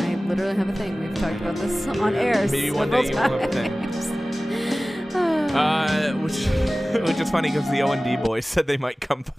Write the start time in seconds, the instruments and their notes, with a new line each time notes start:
Already playing: slap bass C2, tine electric piano G3 A#3 A#4, tonewheel organ A#3 G4
0.00 tonewheel organ E3 G3 C4, tine electric piano E4
0.38 closed hi-hat
0.76 slap bass E1, kick, closed hi-hat
1.15 slap bass F1, tine electric piano F3 G#3 D#4, tonewheel organ F3 G#3 D#4 F4, kick, closed hi-hat
1.55 tine electric piano F4, closed hi-hat
1.94 tine electric piano G4, kick, closed hi-hat
2.34 tine electric piano G#4, snare, closed hi-hat
2.73 tine electric piano A#4, closed hi-hat
3.04 tine electric piano C#5
3.12 slap bass D2, tine electric piano C5, closed hi-hat
3.51 slap bass D#2, tine electric piano F3 G3 C#4 C#5, tonewheel organ G3 A#3 C#4 G4, kick, closed hi-hat
3.92 closed hi-hat
4.32 closed hi-hat
4.71 snare, closed hi-hat
5.10 closed hi-hat
5.48 slap bass G1, kick, closed hi-hat
5.87 slap bass G#1, tonewheel organ D#3 G3 C4, tine electric piano G3 A#3, kick, closed hi-hat, tambourine
5.92 tine electric piano C4
6.29 tine electric piano G#4, closed hi-hat
6.48 tine electric piano C5
6.67 tine electric piano D#5, kick, closed hi-hat, tambourine
7.06 slap bass C2, tine electric piano F#3 A#3 C4 G#5, tonewheel organ F#3 G#3 F#4, snare, closed hi-hat, tambourine
7.46 tine electric piano F#5, closed hi-hat, tambourine
7.67 tine electric piano F5
7.85 slap bass C2, tine electric piano D#5, closed hi-hat
8.19 tine electric piano A4